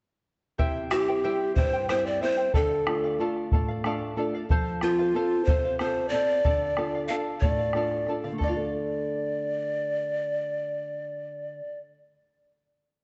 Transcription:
0.58 nylon-string guitar C3, charango E4 G4 C5 E5 G5, bombo low
0.91 nylon-string guitar G3 C4 E4, charango E4 C5 E5 G5, pan flute G4, bombo rim
1.08 charango E4 C5 G5
1.24 nylon-string guitar G3 C4 E4, charango E4 G4 C5 E5 G5
1.40 bombo rim
1.55 nylon-string guitar G2, charango E4 C5 E5 G5, pan flute C5, bombo low
1.73 charango E4 C5 G5
1.89 nylon-string guitar G3 C4 E4, charango E4 G4 C5 E5 G5, pan flute C5, bombo rim
2.06 pan flute D5
2.21 nylon-string guitar G3 C4 E4, charango E4 C5 E5 G5, pan flute C5
2.37 charango E4 C5 G5
2.54 nylon-string guitar D3, charango A4 D5 F5, pan flute A4, bombo low
2.86 nylon-string guitar A3 D4 F4, charango A4 D5 F5, bombo rim
3.04 charango D5 F5
3.18 nylon-string guitar A3 D4 F4, charango A4 D5 F5
3.36 bombo rim
3.52 nylon-string guitar A2, charango A4 D5 F5, bombo low
3.68 charango D5 F5
3.84 nylon-string guitar A3 D4 F4 F5, charango A4 D5 F5, bombo rim
4.16 nylon-string guitar A3 D4 F4 A4, charango A4 D5 F5
4.35 charango D5 F5
4.49 nylon-string guitar F3, charango A4 C5 F5, bombo low
4.81 nylon-string guitar C4 F4 A4, pan flute F4, charango A4 C5 F5, bombo rim
4.99 charango C5 F5
5.14 nylon-string guitar C4 F4 A4, charango A4 C5 F5
5.31 bombo rim
5.45 nylon-string guitar C3, charango A4, pan flute C5, bombo low
5.49 charango C5 F5
5.65 charango C5 F5
5.79 nylon-string guitar C4 F4 A4, charango A4 C5 F5, pan flute C5, bombo rim
6.09 nylon-string guitar C4 F4, pan flute D5
6.13 nylon-string guitar A4, charango A4 C5 F5
6.29 charango C5 F5
6.44 nylon-string guitar D3, charango A4 D5 F5, bombo rim, bombo low
6.77 nylon-string guitar D4 F4 A4, charango A4 D5 F5, bombo rim
6.95 charango D5 F5
7.08 nylon-string guitar D4 F4 A4, charango A4 D5 F5, pan flute F5
7.41 nylon-string guitar A2, charango A4 D5, pan flute D5, bombo rim, bombo low
7.45 charango F5
7.59 charango D5 F5
7.73 nylon-string guitar D4 F4 A4, charango A4 D5 F5, bombo rim
7.91 bombo rim
8.07 nylon-string guitar D4 F4 A4, charango A4 D5 F5, bombo rim
8.24 nylon-string guitar D3, charango D5 F5, bombo rim
8.32 nylon-string guitar A3
8.38 nylon-string guitar D4, charango A4, bombo low
8.43 pan flute D5, charango D5
8.48 nylon-string guitar F4, charango F5
8.57 nylon-string guitar A4

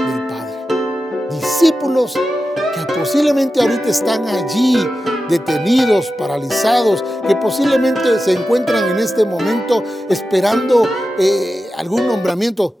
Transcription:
Already playing: ukulele C4 E4 A4, resonator guitar played with a steel bar C4 A4
0.37 ukulele C4 E4 A4
0.69 resonator guitar played with a steel bar C4 A4, ukulele D4 F#4 A4 C5
1.11 ukulele D4 F#4 A4 C5
1.42 ukulele D4 F#4 A4 C5, resonator guitar played with a steel bar F#4 C5
1.84 ukulele D4 F#4 A4
2.15 ukulele D4 F#4 A4 C5, resonator guitar played with a steel bar F#4 D5
2.56 ukulele D4 A4, resonator guitar played with a steel bar G4 E5
2.89 resonator guitar played with a steel bar F#4 D5
3.28 ukulele D4 F#4 A4
3.60 ukulele D4 F#4 G4 B4, resonator guitar played with a steel bar D4 B4
4.01 ukulele D4 F#4 G4 B4
4.31 ukulele D4 F#4 G4 B4
4.74 resonator guitar played with a steel bar C4 A4, ukulele D4 F#4 B4
5.05 resonator guitar played with a steel bar B3 G4, ukulele D4 G4 B4
5.46 ukulele D4 B4, resonator guitar played with a steel bar B4 G5
5.78 resonator guitar played with a steel bar B4 G5
5.89 resonator guitar played with a steel bar F#5
6.18 ukulele D4 F#4 B4
6.50 ukulele C4 E4 G4 B4, resonator guitar played with a steel bar G4 D5
6.91 ukulele C4 E4 G4 B4
7.23 ukulele C4 E4 G4 B4
7.63 ukulele C4 E4, resonator guitar played with a steel bar E4 C5
7.94 ukulele C4 E4 G4 B4, resonator guitar played with a steel bar E4 C5
8.07 resonator guitar played with a steel bar B4
8.35 ukulele C4 E4, resonator guitar played with a steel bar F#4 D5
8.67 resonator guitar played with a steel bar E4 C5
9.08 ukulele C4 E4
9.38 ukulele D4 G4 A4, resonator guitar played with a steel bar D4 B4
9.79 ukulele D4 G4 A4
10.10 ukulele D4 G4 A4
10.52 resonator guitar played with a steel bar C4 A4, ukulele D4 G4 C5
10.83 ukulele D4 F#4 A4 C5, resonator guitar played with a steel bar F#4 C5
11.25 ukulele D4 F#4 C5
11.95 ukulele D4 F#4 C5, resonator guitar played with a steel bar F#4 D5
12.27 ukulele D4 G4

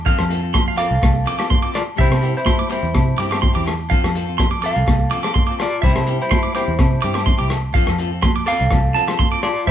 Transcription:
0.05 fingered electric bass F2, clean electric guitar F3 C4 F4 A4 F5, kick, muted conga, maracas
0.19 fingered electric bass F2, cross-stick, low agogo
0.29 clean electric guitar C4 F4 A4, closed hi-hat, muted conga, maracas
0.40 clean electric guitar C4 F4 A4, maracas
0.53 clean electric guitar C6, kick, cross-stick, high conga, low agogo, maracas
0.68 clean electric guitar F5
0.75 clean electric guitar F3 C4 F4 A4 F5 D6, maracas
0.79 closed hi-hat
0.90 fingered electric bass C2, maracas
1.02 fingered electric bass C2, kick, cross-stick, muted conga, high conga, low agogo, maracas
1.24 clean electric guitar F3 C4 F4 A4 D6, closed hi-hat, maracas
1.38 clean electric guitar C4 F4 A4 D6, cross-stick, low agogo, maracas
1.49 clean electric guitar C6, kick, high conga, maracas
1.62 clean electric guitar C4 F4 A4 D6
1.73 clean electric guitar F4 D5, cross-stick, closed hi-hat, muted conga, low agogo, maracas
1.96 fingered electric bass C2, clean electric guitar G3 C4 E4 G4 E5, kick, muted conga, maracas
2.00 clean electric guitar E4 C5
2.10 fingered electric bass C3, cross-stick, low agogo
2.21 clean electric guitar G3 C4 E4 G4, closed hi-hat, muted conga, maracas
2.34 clean electric guitar C4 E4 C5, maracas
2.46 clean electric guitar C6, kick, cross-stick, high conga, low agogo, maracas
2.59 clean electric guitar D6
2.68 clean electric guitar G3 C4 E4 G4 C5, muted clean electric guitar stroke, closed hi-hat, maracas
2.73 clean electric guitar E4
2.83 fingered electric bass E2, maracas
2.94 fingered electric bass C3, kick, cross-stick, muted conga, high conga, low agogo, maracas
3.16 fingered electric bass G2, clean electric guitar C4 E4 G4 D6, muted clean electric guitar stroke, closed hi-hat, maracas
3.29 clean electric guitar C4 G4 D6, cross-stick, low agogo, maracas
3.42 clean electric guitar C6, kick, high conga, maracas
3.53 fingered electric bass E2, clean electric guitar C4 E4 G4 D6
3.66 cross-stick, closed hi-hat, muted conga, low agogo, maracas
3.80 maracas
3.90 fingered electric bass F2, clean electric guitar C4 F4 A4 F5, muted clean electric guitar stroke, kick, muted conga, maracas
4.04 fingered electric bass F2, cross-stick, low agogo
4.13 clean electric guitar F3 C4 F4 A4, closed hi-hat, muted conga, maracas
4.26 clean electric guitar C4 F4 A4, maracas
4.38 clean electric guitar C6, kick, cross-stick, high conga, low agogo, maracas
4.51 clean electric guitar D6
4.61 clean electric guitar F3 C4 F4 A4 D6, closed hi-hat, maracas
4.66 clean electric guitar F5
4.76 fingered electric bass C2, maracas
4.86 fingered electric bass C2, kick, cross-stick, muted conga, high conga, low agogo, maracas
5.10 clean electric guitar F3 C4 F4 A4 D6, closed hi-hat, maracas
5.23 clean electric guitar C4 A4 D6, cross-stick, low agogo, maracas
5.34 clean electric guitar C6, kick, high conga, maracas
5.47 clean electric guitar F4 A4 D6
5.51 clean electric guitar C4
5.59 clean electric guitar F4 D5, cross-stick, closed hi-hat, muted conga, low agogo, maracas
5.82 fingered electric bass C2, clean electric guitar G3 C4 E4 G4 C5 E5, muted clean electric guitar stroke, kick, muted conga, maracas
5.96 fingered electric bass C3, cross-stick, low agogo
6.06 clean electric guitar G3 C4 E4 G4, closed hi-hat, muted conga, maracas
6.19 clean electric guitar C4 E4 G4 C5, maracas
6.31 clean electric guitar C6, kick, cross-stick, high conga, low agogo, maracas
6.43 clean electric guitar D6
6.54 clean electric guitar G3 C4 E4 G4 C5 D6, closed hi-hat
6.68 fingered electric bass E2
6.79 fingered electric bass C3, kick, cross-stick, muted conga, high conga, low agogo, maracas
7.02 fingered electric bass G2, clean electric guitar G3 C4 E4 G4 D6, closed hi-hat, maracas
7.14 clean electric guitar E4 G4 D6, cross-stick, low agogo, maracas
7.26 clean electric guitar C6, kick, high conga, maracas
7.38 fingered electric bass C2, clean electric guitar C4 E4 G4 D6
7.50 cross-stick, closed hi-hat, muted conga, low agogo, maracas
7.74 fingered electric bass F2, clean electric guitar F3 C4 F4 A4 F5, kick, muted conga, maracas
7.87 fingered electric bass F2, cross-stick, low agogo
7.97 clean electric guitar F3 C4 F4 A4, closed hi-hat, muted conga, maracas
8.11 clean electric guitar C4 A4, muted clean electric guitar stroke, maracas
8.22 clean electric guitar C6, kick, cross-stick, high conga, low agogo, maracas
8.36 clean electric guitar D6
8.46 clean electric guitar F3 C4 F4 A4 F5 D6, closed hi-hat, maracas
8.61 fingered electric bass C2, maracas
8.71 fingered electric bass C2, kick, cross-stick, muted conga, high conga, low agogo, maracas
8.94 clean electric guitar F3 C4 F4 A4 A5, closed hi-hat, maracas
9.07 clean electric guitar C4 F4 A4, muted clean electric guitar stroke, cross-stick, low agogo, maracas
9.19 clean electric guitar C6, kick, high conga, maracas
9.31 clean electric guitar C4 F4 A4 D6
9.43 clean electric guitar F4 D5, cross-stick, closed hi-hat, low agogo, maracas
9.66 clean electric guitar G3, muted clean electric guitar stroke

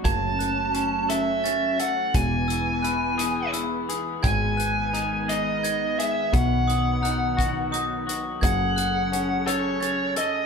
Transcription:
Already playing: string section F#3
0.04 picked electric bass F#1, clean electric guitar F#2, string section A3 C#4, lead electric guitar A5, glockenspiel G#6, kick, closed hi-hat
0.39 glockenspiel F#6, closed hi-hat
0.74 clean electric guitar C#4, closed hi-hat
1.09 clean electric guitar A4, lead electric guitar E5, closed hi-hat
1.44 clean electric guitar C#4, glockenspiel A6, closed hi-hat
1.80 clean electric guitar A4, lead electric guitar F#5, closed hi-hat
2.14 picked electric bass E1, clean electric guitar E2, string section E3 G#3 B3, lead electric guitar G#5, kick, closed hi-hat
2.48 glockenspiel E6, closed hi-hat
2.83 clean electric guitar E4, glockenspiel F#6, closed hi-hat
3.18 clean electric guitar G#4, closed hi-hat
3.53 clean electric guitar E4, glockenspiel E6, closed hi-hat
3.89 clean electric guitar G#4, closed hi-hat
4.23 picked electric bass G#1, clean electric guitar G#2, string section D#3, lead electric guitar G#5, glockenspiel G#6, kick, closed hi-hat
4.57 glockenspiel F#6, closed hi-hat
4.93 clean electric guitar D#4, closed hi-hat
5.28 clean electric guitar G#4, lead electric guitar D#5, closed hi-hat
5.63 glockenspiel G#6, closed hi-hat
5.99 clean electric guitar G#4, lead electric guitar E5, closed hi-hat
6.33 picked electric bass B1, clean electric guitar B2, string section D#3 F#3, lead electric guitar F#5, kick, closed hi-hat
6.67 glockenspiel D#6, closed hi-hat
7.02 clean electric guitar D#4, glockenspiel F#6, closed hi-hat
7.37 clean electric guitar F#4, kick, closed hi-hat
7.72 clean electric guitar D#4, glockenspiel D#6, closed hi-hat
8.07 clean electric guitar F#4, closed hi-hat
8.41 picked electric bass F#1, clean electric guitar F#2, string section C#3 A3, lead electric guitar F#5, glockenspiel G#6, kick, closed hi-hat
8.76 glockenspiel F#6, closed hi-hat
9.12 clean electric guitar C#4, closed hi-hat
9.47 clean electric guitar A4, lead electric guitar C#5, closed hi-hat
9.80 clean electric guitar C#4, glockenspiel A6, closed hi-hat
10.16 clean electric guitar A4, lead electric guitar D#5, closed hi-hat

